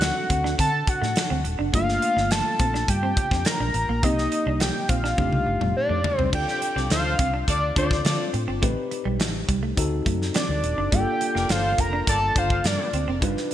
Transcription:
Already playing: fingered electric bass D2, tine electric piano C4 D4 F#4 A4, analog synth lead F#5
0.01 muted clean electric guitar stroke, snare, closed hi-hat
0.30 fingered electric bass D2, clean electric guitar C4, kick, closed hi-hat
0.44 clean electric guitar D4, snare
0.59 fingered electric bass D3, clean electric guitar C4, analog synth lead A5, kick, closed hi-hat
0.87 analog synth lead F#5, muted clean electric guitar stroke, kick, closed hi-hat
1.02 fingered electric bass A2, clean electric guitar A3, snare
1.16 snare, closed hi-hat
1.30 fingered electric bass D2, clean electric guitar C4
1.44 fingered electric bass D#1, muted clean electric guitar stroke, closed hi-hat
1.59 fingered electric bass F#1, clean electric guitar D4
1.72 fingered electric bass G1, clean electric guitar G3, tine electric piano A3 A#3 D4 F4, analog synth lead F5, kick, closed hi-hat
1.89 snare
2.02 muted clean electric guitar stroke, closed hi-hat
2.16 fingered electric bass G1, clean electric guitar D4, snare
2.31 analog synth lead A5, muted clean electric guitar stroke, snare, closed hi-hat
2.59 fingered electric bass A#1, clean electric guitar C4, kick, closed hi-hat
2.74 clean electric guitar D4, snare
2.88 fingered electric bass G2, analog synth lead G5, kick, closed hi-hat
3.03 clean electric guitar C4
3.17 muted clean electric guitar stroke, kick, closed hi-hat
3.31 fingered electric bass F2, clean electric guitar C4, kick, snare
3.45 analog synth lead A#5, snare, closed hi-hat
3.60 fingered electric bass A#1, clean electric guitar D4
3.74 fingered electric bass A1, muted clean electric guitar stroke, closed hi-hat
3.89 fingered electric bass A#1, clean electric guitar A#3
4.02 fingered electric bass C2, tine electric piano A#3 C4 D#4 G4, clean electric guitar C4, analog synth lead D#5, kick, closed hi-hat
4.18 snare
4.32 muted clean electric guitar stroke, closed hi-hat
4.46 fingered electric bass C2, clean electric guitar D4
4.60 analog synth lead G5, muted clean electric guitar stroke, snare, closed hi-hat
4.89 fingered electric bass A#1, clean electric guitar C4, analog synth lead F5, kick, closed hi-hat
5.04 clean electric guitar D4, snare
5.17 fingered electric bass F1, tine electric piano A3 D4 D#4 G4, clean electric guitar C4, kick, high tom
5.32 fingered electric bass C2, high tom
5.47 fingered electric bass G1, muted clean electric guitar stroke
5.61 fingered electric bass F1, clean electric guitar G3, mid tom
5.77 analog synth lead D5
5.89 fingered electric bass F2, clean electric guitar A3
6.04 muted clean electric guitar stroke, floor tom
6.18 fingered electric bass C2, clean electric guitar C4, analog synth lead C5, floor tom
6.32 fingered electric bass D2, tine electric piano C4 D4 F4 A4, clean electric guitar D4, analog synth lead G5, kick, crash
6.48 snare
6.62 muted clean electric guitar stroke, closed hi-hat
6.76 fingered electric bass C2, clean electric guitar C4, horn section F4 A4 D5, snare
6.90 fingered electric bass D2, horn section F4 A4 C5, analog synth lead F5, muted clean electric guitar stroke, snare, closed hi-hat
7.19 fingered electric bass C2, clean electric guitar C4, kick, closed hi-hat
7.34 clean electric guitar D4
7.47 fingered electric bass D2, horn section F4 A4 D5, analog synth lead D5, kick, closed hi-hat
7.76 fingered electric bass D2, tine electric piano C4 D4 F4 A4, clean electric guitar D4, horn section F4 A4 C5, analog synth lead D5, kick, closed hi-hat
7.91 kick, snare
8.05 fingered electric bass D3, horn section F4 A4 D5, muted clean electric guitar stroke, snare, closed hi-hat
8.34 fingered electric bass A2, clean electric guitar C4, closed hi-hat
8.48 fingered electric bass G1, clean electric guitar C4
8.61 fingered electric bass A1, clean electric guitar A3, tine electric piano C4 D#4 G4 B4, kick, closed hi-hat
8.91 muted clean electric guitar stroke, closed hi-hat
9.05 fingered electric bass B1, clean electric guitar G3
9.20 fingered electric bass A1, muted clean electric guitar stroke, snare, closed hi-hat
9.49 fingered electric bass C2, clean electric guitar G3, kick, closed hi-hat
9.63 clean electric guitar A3
9.77 fingered electric bass D2, tine electric piano C4 D#4 F#4 A4, kick, closed hi-hat
10.06 fingered electric bass F#2, clean electric guitar A3, kick, closed hi-hat
10.22 snare
10.34 clean electric guitar C4, analog synth lead D5, snare, closed hi-hat
10.49 fingered electric bass D2
10.63 fingered electric bass D#1, muted clean electric guitar stroke, closed hi-hat
10.78 fingered electric bass F#1, clean electric guitar D4
10.91 fingered electric bass G1, clean electric guitar G3, tine electric piano A#3 D4 F4 G#4, analog synth lead G5, kick, closed hi-hat
11.00 tine electric piano A4
11.21 muted clean electric guitar stroke, closed hi-hat
11.35 fingered electric bass F1, clean electric guitar A#3, horn section D4 A#4 D5, snare
11.49 fingered electric bass G1, horn section F4 A4 C5, analog synth lead F5, muted clean electric guitar stroke, snare, closed hi-hat
11.78 fingered electric bass F1, clean electric guitar A#3, analog synth lead A#5, kick, closed hi-hat
11.93 clean electric guitar D4
12.07 fingered electric bass G1, horn section D4 A#4 D5, analog synth lead A5, kick, closed hi-hat
12.36 fingered electric bass G1, clean electric guitar D4, horn section F4 A4 C5, analog synth lead F5, kick, closed hi-hat
12.50 kick
12.64 fingered electric bass G2, horn section D4 A#4 D5, analog synth lead D5, muted clean electric guitar stroke, snare, closed hi-hat
12.93 fingered electric bass D2, clean electric guitar C4, closed hi-hat
13.07 fingered electric bass F1, clean electric guitar C4
13.21 fingered electric bass G1, clean electric guitar G3, tine electric piano D4 D#4 F4 B4, kick, closed hi-hat
13.37 snare

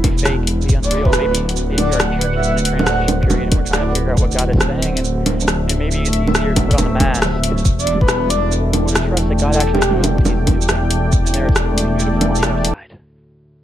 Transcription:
Already playing: detuned saw bass E1, felt piano B3 E4 F#4
0.04 kick, open hi-hat, low bongo
0.18 shaker
0.25 cross-stick, shaker
0.47 open hi-hat
0.62 shaker
0.69 detuned saw bass D1, kick, shaker
0.83 soft synth lead D5, shaker
0.91 open hi-hat
1.05 felt piano F#4, soft synth lead B4, kick
1.12 analog synth pad F#5, cross-stick, shaker
1.35 open hi-hat, shaker
1.49 open hi-hat
1.56 shaker
1.78 soft synth lead D5, open hi-hat, low bongo
1.92 shaker
2.00 cross-stick, shaker
2.19 felt piano B4, open hi-hat
2.24 felt piano D5
2.35 soft synth lead E5
2.43 soft synth lead E5, shaker
2.58 shaker
2.65 open hi-hat
2.79 felt piano A4, soft synth lead F#5, low bongo
2.84 felt piano C5, cross-stick, shaker
2.89 felt piano D5
3.08 open hi-hat, low bongo, shaker
3.23 felt piano F#4, kick
3.30 low bongo, shaker
3.52 kick, open hi-hat, low bongo
3.66 shaker
3.73 soft synth lead D5, cross-stick, shaker
3.81 felt piano E4
3.86 felt piano A4, soft synth lead D5
3.91 felt piano B4
3.95 open hi-hat
4.17 kick, shaker
4.31 shaker
4.39 open hi-hat
4.53 felt piano C4, kick
4.61 cross-stick, shaker
4.82 open hi-hat, shaker
4.97 open hi-hat
5.04 shaker
5.10 analog synth pad E5
5.26 open hi-hat, low bongo
5.40 felt piano D4, shaker
5.48 cross-stick, shaker
5.69 open hi-hat
5.91 shaker
6.05 felt piano A3, shaker
6.13 open hi-hat
6.27 low bongo
6.35 cross-stick, shaker
6.56 felt piano F#3, kick, open hi-hat, low bongo, shaker
6.62 felt piano A3
6.67 felt piano B3, kick, open hi-hat
6.78 felt piano A3, open hi-hat, low bongo, shaker
6.86 felt piano C4
7.00 kick, open hi-hat, low bongo
7.14 shaker
7.22 cross-stick, shaker
7.44 open hi-hat
7.58 shaker
7.65 detuned saw bass E1, analog synth pad E4, kick, shaker
7.78 soft synth lead D5, shaker
7.87 analog synth pad A4, open hi-hat
7.94 felt piano G3
8.01 soft synth lead B4, kick
8.08 cross-stick, shaker
8.30 soft synth lead D5, open hi-hat, shaker
8.44 analog synth pad G5
8.52 shaker
8.63 analog synth pad D5
8.73 open hi-hat, low bongo
8.88 shaker
8.95 cross-stick, shaker
9.17 open hi-hat
9.22 felt piano A3
9.39 shaker
9.53 soft synth lead A4, shaker
9.60 open hi-hat
9.74 soft synth lead G4, low bongo
9.82 cross-stick, shaker
9.91 felt piano G3
9.96 felt piano B3
10.04 open hi-hat, low bongo, shaker
10.18 kick
10.25 low bongo, shaker
10.47 kick, open hi-hat, low bongo
10.61 shaker
10.69 cross-stick, shaker
10.91 open hi-hat
11.12 kick, shaker
11.27 shaker
11.34 open hi-hat
11.49 kick
11.56 cross-stick, shaker
11.71 felt piano A3
11.76 felt piano D4, open hi-hat, shaker
11.99 shaker
12.21 open hi-hat, low bongo
12.35 shaker
12.43 cross-stick, shaker
12.65 open hi-hat

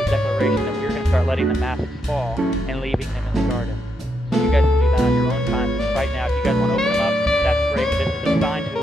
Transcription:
0.06 upright bass G#2, soprano saxophone C#5, kick, hi-hat pedal, ride
0.40 hollow-body jazz guitar A3 D4 F#4, soprano saxophone B4, ride
0.55 upright bass F#2, soprano saxophone G#4, kick, ride
0.73 snare
0.88 muted upright bass stroke, snare
1.05 upright bass E2, kick, hi-hat pedal, ride
1.39 hollow-body jazz guitar A3 D4 F#4
1.54 upright bass D2, kick, ride
2.03 upright bass B1, kick, hi-hat pedal, ride
2.36 hollow-body jazz guitar F#3 C#4 E4 A4, muted upright bass stroke, ride
2.52 upright bass F#1, kick, ride
3.01 upright bass G#1, kick, hi-hat pedal, ride
3.34 hollow-body jazz guitar F#3 C#4 E4 A4, snare
3.50 upright bass A1, kick, ride
3.99 upright bass B1, hi-hat pedal
4.32 hollow-body jazz guitar G#3 B3 F4, soprano saxophone A4, snare, ride
4.48 upright bass C#2
4.81 soprano saxophone B4
4.97 upright bass B1, hollow-body jazz guitar G#3 B3 F4, kick, hi-hat pedal, ride
5.30 soprano saxophone C#5, ride
5.46 upright bass G#1, hollow-body jazz guitar G#3 B3 F4, kick, ride
5.79 soprano saxophone D5, snare
5.95 upright bass C#2, soprano saxophone C#5, kick, hi-hat pedal, ride
6.28 soprano saxophone B4, kick, ride
6.44 upright bass B1, hollow-body jazz guitar F#3 A3 D4, kick, ride
6.76 soprano saxophone D5, muted upright bass stroke
6.93 upright bass F#2, kick, hi-hat pedal, ride
7.26 soprano saxophone D5, kick, crash
7.42 upright bass D2
7.76 soprano saxophone C#5, snare
7.91 upright bass E2, kick, hi-hat pedal, ride
8.25 hollow-body jazz guitar E3 A3 C#4, soprano saxophone D5, muted upright bass stroke, snare, ride
8.40 upright bass F#2, soprano saxophone C#5, kick, ride
8.75 soprano saxophone A#4

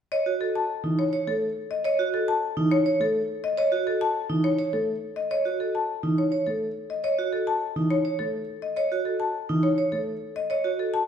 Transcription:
0.12 vibraphone C#5, marimba D#5
0.26 vibraphone F#4
0.41 marimba A4
0.55 marimba A5
0.83 grand piano E3, vibraphone D#4
0.99 marimba C#5
1.13 vibraphone C#5
1.27 grand piano A3, marimba A4
1.71 marimba D#5
1.84 vibraphone C#5, marimba D#5
1.99 vibraphone F#4
2.14 marimba A4
2.28 marimba A5
2.57 grand piano E3, vibraphone D#4
2.71 marimba C#5
2.86 vibraphone C#5
3.00 grand piano A3, marimba A4
3.44 marimba D#5
3.57 vibraphone C#5, marimba D#5
3.72 vibraphone F#4
3.87 marimba A4
4.01 marimba A5
4.29 grand piano E3, vibraphone D#4
4.44 marimba C#5
4.59 vibraphone C#5
4.73 grand piano A3, marimba A4
5.16 marimba D#5
5.31 vibraphone C#5, marimba D#5
5.45 vibraphone F#4
5.60 marimba A4
5.75 marimba A5
6.03 grand piano E3, vibraphone D#4
6.18 marimba C#5
6.32 vibraphone C#5
6.47 grand piano A3, marimba A4
6.90 marimba D#5
7.04 vibraphone C#5, marimba D#5
7.19 vibraphone F#4
7.33 marimba A4
7.47 marimba A5
7.76 grand piano E3, vibraphone D#4
7.91 marimba C#5
8.05 vibraphone C#5
8.19 grand piano A3, marimba A4
8.62 marimba D#5
8.76 vibraphone C#5, marimba D#5
8.92 vibraphone F#4
9.05 marimba A4
9.20 marimba A5
9.49 grand piano E3, vibraphone D#4
9.63 marimba C#5
9.78 vibraphone C#5
9.92 grand piano A3, marimba A4
10.36 marimba D#5
10.50 vibraphone C#5, marimba D#5
10.64 vibraphone F#4
10.79 marimba A4
10.94 marimba A5

